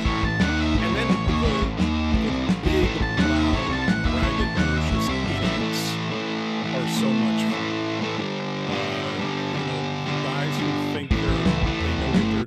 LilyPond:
<<
  \new Staff \with { instrumentName = "Lead electric guitar" } { \time 4/4 \key g \lydian \tempo 4 = 174 cis''8 a''8 fis''8 e''8 cis''8 cis''4.~ | cis''8 r2. r8 | r8 a''8 fis''8 e''8 cis''8 a''8 fis''8 e''8 | cis''8 a''8 fis''8 e''8 cis''8 e''4. |
r1 | r1 | r1 | r1 |
r1 | }
  \new Staff \with { instrumentName = "Distorted electric guitar" } { \clef bass \time 4/4 \key g \lydian <a, e a>8 <a, e>8 <dis ais dis'>4 <a, e a>8 <c g c'>8 <a, e>8 <dis bes dis'>8 | <a, e a>8 <a, e>8 <dis ais dis'>4 <a, e a>8 <c g c'>8 <a, e>8 <dis bes dis'>8 | <a, e a>8 <a, e>8 <dis ais dis'>4 <a, e a>8 <c g c'>8 <a, e>8 <dis bes dis'>8 | <a, e a>8 <a, e>8 <dis ais dis'>4 <a, e a>8 <c g c'>8 <g, d g>8 <a, e a>8 |
<a, e a>4. <a, e a>4. <a, e a>4 | <a, e a>4. <a, e a>4. <a, e a>8 <g, d g>8~ | <g, d g>4 <g, d g>4. <g, d g>4 <g, d g>8~ | <g, d g>4 <g, d g>4. <g, d g>4 r8 |
<a, e a>4. <a, e a>4. <a, e a>4 | }
  \new Staff \with { instrumentName = "Picked electric bass" } { \clef bass \time 4/4 \key g \lydian a,,8 a,,8 dis,4 a,,8 c,8 a,,8 dis,8 | a,,8 a,,8 dis,4 a,,8 c,8 a,,8 dis,8 | a,,8 a,,8 dis,4 a,,8 c,8 a,,8 dis,8 | a,,8 a,,8 dis,4 a,,8 c,8 g,,8 a,,8 |
r1 | r1 | r1 | r1 |
a,,4 cis,4 e,8 cis,8 g,,4 | }
  \new DrumStaff \with { instrumentName = "Drums" } \drummode { \time 4/4 <cymc bd>8 bd8 <cymc sn>4 <cymc bd>4 <cymc sn>8 bd8 | <cymc bd>8 bd8 <cymc sn>4 <cymc bd>8 sn8 <cymc sn>8 bd16 sn16 | <cymc bd>8 bd8 <cymc sn>4 <cymc bd>8 sn8 <cymc sn>8 bd16 sn16 | <cymc bd>8 bd8 <cymc sn>4 <cymc bd>4 sn8 sn8 |
r4 r4 r4 r4 | r4 r4 r4 r4 | r4 r4 r4 r4 | r4 r4 r4 r4 |
<cymc bd>8 bd8 <cymc sn>8 bd8 cymc4 <cymc sn>4 | }
>>